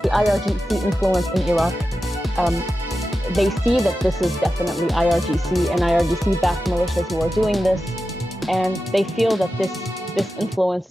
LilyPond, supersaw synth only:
\new Staff \with { instrumentName = "Supersaw synth" } { \time 4/4 \key e \minor \tempo 4 = 136 a''16 b'16 b'16 fis''16 b'16 b'16 fis''16 b'16 e''16 b'16 b'16 e''16 b'16 b'16 g''16 b'16 | a''16 b'16 b'16 fis''16 b'16 b'16 fis''16 b'16 e''16 b'16 b'16 e''16 b'16 b'16 g''16 b'16 | e''16 a'16 a'16 c''16 a'16 a'16 c''16 a'16 b'16 a'16 a'16 b'16 a'16 a'16 d''16 a'16 | fis''16 a'16 a'16 d''16 a'16 a'16 d''16 a'16 e''16 a'16 a'16 fis''16 a'16 a'16 a''16 a'16 |
r1 | r1 | }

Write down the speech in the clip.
the IRGC influence in Iraq um, they see that this is definitely IRGC and IRGC backed militias who are doing this, and they feel that this this influence